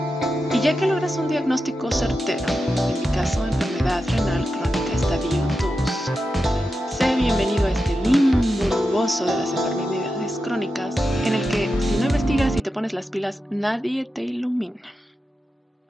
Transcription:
Already playing: fm electric piano D3 C4 E4 F4 A4
0.21 fm electric piano D3 C4 E4 F4 A4
0.50 fm electric piano D3 C4 E4 F4 A4
1.91 analog synth bass C2, fm electric piano B3 D4 E4 G4, kick, closed hi-hat
2.20 closed hi-hat
2.38 analog synth bass B1, closed hi-hat
2.48 analog synth bass B1, fm electric piano B3 D4 E4 G4, snare, clap, closed hi-hat
2.67 analog synth bass B1
2.77 fm electric piano B3 D4 E4 G4, closed hi-hat
2.95 closed hi-hat
3.05 analog synth bass D2, kick, closed hi-hat
3.23 snare
3.33 kick, closed hi-hat
3.52 analog synth bass C2, closed hi-hat
3.61 snare, clap, closed hi-hat
3.80 analog synth bass C3, kick
3.90 closed hi-hat
4.08 analog synth bass B1, snare, closed hi-hat
4.18 analog synth bass C2, fm electric piano B3 D4 E4 A4, kick, closed hi-hat
4.46 closed hi-hat
4.65 analog synth bass B1, kick, closed hi-hat
4.74 analog synth bass B1, fm electric piano B3 D4 E4 A4, snare, clap, closed hi-hat
4.93 analog synth bass B1
5.03 fm electric piano B3 D4 E4 G4, kick, closed hi-hat
5.21 closed hi-hat
5.31 analog synth bass D2, closed hi-hat
5.50 snare
5.59 fm electric piano B5, kick, closed hi-hat
5.78 analog synth bass C2, closed hi-hat
5.87 fm electric piano G5, snare, clap, closed hi-hat
6.07 analog synth bass C3
6.16 fm electric piano E5, closed hi-hat
6.34 analog synth bass F1, snare, closed hi-hat
6.44 analog synth bass G1, fm electric piano B3 E4 F4 A4, kick, closed hi-hat
6.73 closed hi-hat
6.91 analog synth bass F1, closed hi-hat
7.01 analog synth bass F1, fm electric piano B3 E4 F4 A4, snare, clap, closed hi-hat
7.20 analog synth bass F1
7.29 fm electric piano B3 E4 F4 A4, open hi-hat
7.48 closed hi-hat
7.57 analog synth bass A1, kick, closed hi-hat
7.76 snare
7.86 kick, closed hi-hat
8.05 analog synth bass G1, closed hi-hat
8.14 snare, clap, closed hi-hat
8.33 analog synth bass G2, kick
8.42 open hi-hat
8.61 analog synth bass F1, snare, closed hi-hat
8.71 fm electric piano B3 E4 F4 A4
9.27 fm electric piano B3 E4 F4 G4
9.56 fm electric piano B3 E4 F4 A4
10.97 analog synth bass G1, analog synth pad C3 G3 A3 F4, fm electric piano C4 D4 F4 A4, kick, closed hi-hat, crash
11.25 closed hi-hat
11.44 analog synth bass F1, closed hi-hat
11.53 analog synth bass F1, snare, clap, closed hi-hat
11.73 analog synth bass F1
11.82 open hi-hat
12.00 closed hi-hat
12.10 analog synth bass A1, kick, closed hi-hat
12.38 kick, closed hi-hat

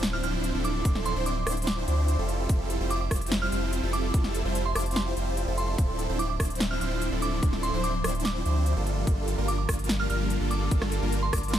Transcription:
Already playing: sub bass D1, supersaw synth F3 C4 D4 E4 C5, ambient pad F3 E5 C6, sub drop
0.03 snare
0.13 synth bell F6
0.23 sub bass D1, supersaw synth F3 C4 D4 E4 C5, synth bell F6, closed hi-hat
0.44 closed hi-hat
0.54 sub bass D1, supersaw synth F3 C4 D4 E4 A4
0.65 synth bell D6, closed hi-hat
0.85 sub bass D1, supersaw synth F3 C4 D4, kick, closed hi-hat
0.95 snare
1.06 synth bell C6, closed hi-hat
1.16 sub bass D1, supersaw synth F3 C4 D4 E4 C5
1.26 synth bell D6, closed hi-hat
1.47 sub bass D1, supersaw synth F3 C4 D4 E4 C5, cross-stick, open hi-hat
1.52 closed hi-hat
1.57 closed hi-hat
1.62 closed hi-hat
1.67 synth bell D6, snare, closed hi-hat
1.88 sub bass D2, supersaw synth F3 C4 D4 E4 C5, closed hi-hat
2.08 closed hi-hat
2.18 sub bass F1, supersaw synth G3 C4 E4 F4 A4
2.29 ambient pad G4 A5, closed hi-hat
2.49 sub bass F1, supersaw synth G3 C4 E4 F4 A4, kick, closed hi-hat
2.70 closed hi-hat
2.80 sub bass F1, supersaw synth G3 C4 E4 F4 C5
2.90 synth bell D6, closed hi-hat
3.01 synth bell D6
3.11 sub bass F1, supersaw synth G3 C4 E4 F4 C5, kick, cross-stick, open hi-hat
3.16 closed hi-hat
3.21 closed hi-hat
3.26 closed hi-hat
3.32 snare, closed hi-hat
3.42 synth bell F6
3.52 sub bass F1, supersaw synth G3 C4 E4 F4 C5, synth bell F6, closed hi-hat
3.73 closed hi-hat
3.83 sub bass F1, supersaw synth G3 C4 E4 F4 A4
3.93 synth bell D6, closed hi-hat
4.14 sub bass F1, supersaw synth G3 C4 E4 F4 A4, kick, closed hi-hat
4.24 snare
4.34 closed hi-hat
4.45 sub bass F1, supersaw synth G3 C4 E4 F4 C5
4.55 closed hi-hat
4.65 synth bell C6
4.75 sub bass F1, supersaw synth G3 C4 E4 F4 C5, synth bell D6, cross-stick, open hi-hat
4.81 closed hi-hat
4.86 closed hi-hat
4.91 closed hi-hat
4.96 synth bell C6, snare, closed hi-hat
5.17 sub bass F1, supersaw synth G3 C4 E4 F4 C5, closed hi-hat
5.37 closed hi-hat
5.47 sub bass F1, supersaw synth G3 C4 E4 F4 A4
5.58 synth bell C6, closed hi-hat
5.68 synth bell C6
5.78 sub bass D1, ambient pad F3 C6, supersaw synth F3 C4 E4 A4, kick, closed hi-hat
5.99 closed hi-hat
6.09 sub bass D1, supersaw synth F3 C4 D4 E4 C5
6.19 synth bell D6, closed hi-hat
6.30 synth bell D6
6.40 sub bass D1, supersaw synth F3 C4 D4 E4 C5, kick, cross-stick, open hi-hat
6.45 closed hi-hat
6.50 closed hi-hat
6.55 closed hi-hat
6.60 snare, closed hi-hat
6.71 synth bell F6
6.81 sub bass D1, supersaw synth F3 C4 D4 E4 C5, synth bell F6, closed hi-hat
7.02 closed hi-hat
7.12 sub bass D1, supersaw synth F3 C4 D4 E4 A4
7.22 synth bell D6, closed hi-hat
7.43 sub bass D1, supersaw synth F3 C4 D4 E4 A4, kick, closed hi-hat
7.53 snare
7.63 synth bell C6, closed hi-hat
7.73 sub bass D1, supersaw synth F3 C4 D4 E4 C5
7.84 synth bell D6, closed hi-hat
8.04 sub bass D1, supersaw synth F3 C4 D4 E4 C5, cross-stick, open hi-hat
8.09 closed hi-hat
8.15 closed hi-hat
8.20 closed hi-hat
8.25 synth bell D6, snare, closed hi-hat
8.45 sub bass D2, supersaw synth F3 C4 D4 E4 C5, closed hi-hat
8.66 closed hi-hat
8.76 sub bass G1, supersaw synth G3 A#3 D4 F4 A4
8.86 ambient pad F3 A#4 A5, closed hi-hat
9.07 sub bass G1, supersaw synth A#3, kick, closed hi-hat
9.28 closed hi-hat
9.38 sub bass G1, supersaw synth G3 A#3 D4 F4 A#4
9.48 synth bell D6, closed hi-hat
9.58 synth bell D6
9.69 sub bass G1, supersaw synth G3 A#3 D4 F4 A#4, kick, cross-stick, open hi-hat
9.74 closed hi-hat
9.79 closed hi-hat
9.84 closed hi-hat
9.89 snare, closed hi-hat
10.00 synth bell F6
10.10 sub bass G1, supersaw synth G3 A#3 D4 F4 A#4, synth bell F6, closed hi-hat
10.30 closed hi-hat
10.41 sub bass G1, supersaw synth G3 A#3 D4 F4 A4
10.51 synth bell D6, closed hi-hat
10.71 sub bass G1, supersaw synth G3 A#3 D4 F4 A4, kick, closed hi-hat
10.82 cross-stick, snare
10.92 closed hi-hat
11.02 sub bass G1, supersaw synth G3 A#3 D4 F4 A#4
11.12 closed hi-hat
11.22 synth bell C6
11.33 sub bass G1, supersaw synth G3 A#3 D4 F4 A#4, synth bell D6, kick, cross-stick, open hi-hat
11.38 closed hi-hat
11.43 closed hi-hat
11.48 closed hi-hat
11.53 synth bell C6, snare, closed hi-hat

